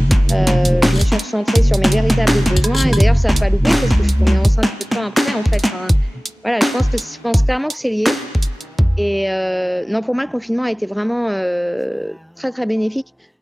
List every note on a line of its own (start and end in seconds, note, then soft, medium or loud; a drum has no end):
0.11 0.67 F#1 loud
0.11 kick loud
0.11 snare medium
0.11 closed hi-hat medium
0.29 closed hi-hat medium
0.47 snare medium
0.47 closed hi-hat medium
0.65 1.00 E1 medium
0.65 closed hi-hat medium
0.83 snare loud
0.83 snare medium
0.83 closed hi-hat medium
0.94 tambourine soft
0.95 tambourine soft
0.97 tambourine soft
0.99 kick medium
0.99 closed hi-hat medium
0.99 tambourine soft
1.12 snare medium
1.19 closed hi-hat medium
1.48 snare medium
1.55 2.11 F#1 loud
1.55 kick loud
1.55 closed hi-hat medium
1.74 closed hi-hat medium
1.84 snare medium
1.84 tambourine soft
1.92 closed hi-hat medium
2.10 2.45 E1 medium
2.10 snare medium
2.10 closed hi-hat medium
2.28 snare loud
2.28 closed hi-hat medium
2.46 2.81 F#1 medium
2.46 snare medium
2.46 closed hi-hat medium
2.56 kick medium
2.56 tambourine medium
2.64 cross-stick medium
2.64 closed hi-hat medium
2.75 cross-stick medium
2.75 tambourine soft
2.76 tambourine soft
2.78 tambourine soft
2.80 2.99 F#1 medium
2.80 closed hi-hat soft
2.80 tambourine medium
2.93 cross-stick medium
2.93 tambourine soft
3.00 3.56 F#1 loud
3.00 kick loud
3.00 closed hi-hat medium
3.00 sub drop medium
3.29 snare medium
3.36 closed hi-hat medium
3.55 3.92 E1 medium
3.65 snare soft
3.67 snare soft
3.69 snare medium
3.71 snare medium
3.73 snare loud
3.73 closed hi-hat medium
3.91 4.44 C#2 loud
3.91 kick medium
3.91 snare medium
4.09 closed hi-hat medium
4.27 snare medium
4.45 kick loud
4.45 closed hi-hat medium
4.63 snare medium
4.81 closed hi-hat medium
4.91 snare medium
5.17 snare loud
5.17 closed hi-hat medium
5.27 snare medium
5.46 kick medium
5.53 closed hi-hat soft
5.59 closed hi-hat soft
5.64 snare medium
5.64 closed hi-hat medium
5.89 kick loud
5.89 closed hi-hat medium
6.26 closed hi-hat medium
6.62 snare loud
6.62 closed hi-hat medium
6.80 kick medium
6.98 closed hi-hat medium
7.34 kick loud
7.34 closed hi-hat medium
7.70 closed hi-hat medium
8.06 snare loud
8.06 closed hi-hat medium
8.35 kick medium
8.42 closed hi-hat medium
8.61 closed hi-hat soft
8.79 kick loud
8.79 floor tom loud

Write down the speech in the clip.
Euh, je me suis recentrée sur mes véritables besoins et d'ailleurs ça n'a pas loupé parce que je suis tombée enceinte peu de temps après en fait. Voilà, je pense clairement que c'est lié. Et euh, non, pour moi le confinement a été vraiment euh, très très bénéfique.